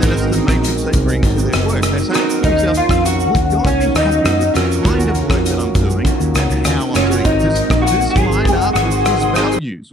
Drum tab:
HH |x-x-x-x-x-x-x-x-|x-x-x-x-x-x-x-x-|x-x-x-x-x-x-x-x-|x-x-x-x-x-x-x-x-|
SH |xxxxxxxxxxxxxxxx|xxxxxxxxxxxxxxxx|xxxxxxxxxxxxxxxx|xxxxxxxxxxxxxxxx|
SD |---r------r-r-r-|---r------r-r-r-|---r------r-r-r-|---r------r-r-r-|
BD |o--o--o-o-------|o--o--o-o-------|o--o--o-o-------|o--o--o-o-------|